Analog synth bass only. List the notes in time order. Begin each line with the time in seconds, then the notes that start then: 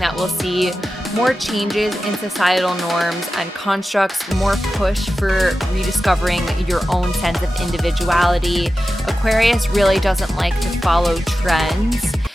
4.42 G#1
4.53 G#1
4.64 G#1
4.86 G#1
4.96 G#1
5.07 A#1
5.29 G#1
5.40 G#1
5.51 G#1
5.73 G#1
5.83 G#1
5.94 G#1
6.16 E1
6.27 E1
6.38 E1
6.60 E1
6.70 E1
6.81 F#1
7.03 E1
7.14 E1
7.25 E1
7.46 E1
7.57 E1
7.68 E1
7.90 F#1
8.01 F#1
8.12 F#1
8.33 F#1
8.44 F#1
8.55 G#1
8.77 F#1
8.88 F#1
8.99 F#1
9.20 F#1
9.31 F#1
9.42 F#1
9.64 F#1
9.75 F#1
9.86 F#1
10.07 F#1
10.18 F#1
10.29 G#1
10.51 F#1
10.62 F#1
10.73 F#1
10.94 F#1
11.05 F#1
11.16 F#1
11.38 G#1
11.49 G#1
11.59 G#1
11.81 G#1
11.92 G#1
12.03 A#1